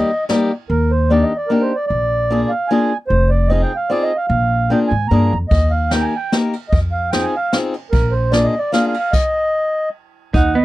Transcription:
Already playing: D#4 G4 D#5
0.29 G3 A#3 D#4 G4, snare, ride
0.70 D#2 A#4
0.91 C5
1.10 A#3 D4 D#4 G4 D5
1.23 D#5
1.37 D5
1.47 A#3 D4 D#4 A#4
1.52 G4
1.61 C5
1.75 D5
1.87 A#1 D5
2.30 A#3 D4 F4 G#4
2.49 F5
2.68 A#3 D4 G#5
2.72 F4 G#4
3.08 F1 C5
3.29 D5
3.48 C4 D#4 F4 G#4 D#5
3.62 G5
3.76 F5
3.90 C4 D#4 F4 G#4 D5
4.03 D#5
4.17 F5
4.28 A#1 F5
4.70 A#3 D4 F4 G#4 G5
4.88 G#2 G#5
5.08 G2 A#3 D4 F4 A#5
5.13 G#4
5.33 F2
5.49 D#2 D#5, kick, ride
5.71 F5
5.91 A#3 D#4 G4 A#4 G5, snare, ride
6.02 G#5
6.16 G5
6.32 A#3 D#4 G4 A#4, snare, ride
6.53 ride
6.69 F2 D#5, kick, ride
6.92 F5
7.11 C4 D#4 F4 G#4 G5, snare, ride
7.23 G#5
7.36 F5
7.53 C4 D#4 F4 G#4, snare, ride
7.74 ride
7.91 A#1 A#4, kick, ride
8.11 C5
8.32 A#3 D4 F4 G#4 D5, snare, ride
8.44 D#5
8.59 D5
8.72 A#3 D4 F4 G#4 F5, snare, ride
8.87 F5
8.94 ride
8.99 F5
9.12 D#5, kick, crash
10.34 D#2 D#4 F#5, kick, closed hi-hat
10.55 B3 D#5

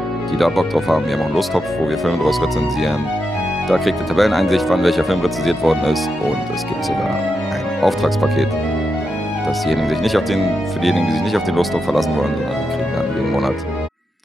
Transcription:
Already playing: A#1 A#2 C#4 E4 F#4
0.18 G#4 A4
0.46 G#1 G#2 A#4
0.75 B4
1.03 F#1 F#2 C#4 E4 C#5
1.33 D#5
1.48 E5
1.61 A#1 A#2 C#4 F#4 C#5
1.89 D#5
2.05 E5
2.15 B2 B3 D#4 F#4 B5
2.19 B1 B2 B5
2.47 A#5
2.75 G#1 G#2 D#4 G#5
3.04 F#5
3.19 E5
3.33 F#1 F#2 F#4 G#5
3.62 F#5
3.76 E5
3.90 E1 E2 G#4 D#5
4.19 C#5
4.45 D#2 B3 D#4 F#4 B4
4.49 D#2 F#4 B4
4.76 C#5
5.06 A#1 A#2 F#4 D#5
5.34 E5
5.63 D#2 D#3 F#5 G5
5.92 G#5
6.08 A#5
6.21 A#1 A#2 C#4 F#5
6.50 G#5
6.65 A#5
6.73 C#4 D#4 A#4
6.77 G1 G2 D#4 G5
7.06 E5
7.34 G2 G3 D#4 D#5
7.63 C#5
7.78 B4
7.86 G#3 B3 D#4
7.91 G#1 G#2 B3 G#4 D#5
8.21 C#5
8.49 D#2 A#3 F#4 D#5
8.63 E5
8.93 F#5
9.00 G#3 C#4 E4
9.05 G#1 G#2 G#3 E4 A#4 G#5
9.34 F#5 G5
9.63 E1 E2 E5
9.92 D#5
10.07 C#5
10.16 A#3 D#4 A#4
10.21 G1 G2 A#3 D#4 E5
10.49 D#5
10.77 G2 G3 A#3 D#4 G5
10.91 G#5
11.21 A#5
11.32 F#2 C4 D#4 G#4 F#5
11.36 F#1 F#2 G#3 C4 F#5
11.64 E5
11.92 D#2 G#3 C4 D#5
12.21 C#5
12.35 C5
12.46 G#3 C#4 G#4 E5
12.50 E1 E2 G#3 C#4
12.78 C#5
13.07 E2 E3 B4
13.22 A#4
13.52 G#4
13.62 A#3 D#4 G#4
13.66 D#2 A#3 D#4 G#4

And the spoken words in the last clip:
die da Bock drauf haben. Wir haben auch einen Lostopf, wo wir Filme draus rezensieren. Da kriegt ihr Tabelleneinsicht, wann welcher Film rezensiert worden ist. Und es gibt sogar ein Auftragspaket, dass diejenigen sich nicht auf den, für diejenigen, die sich nicht auf den Lostopf verlassen wollen, sondern die kriegen dann jeden Monat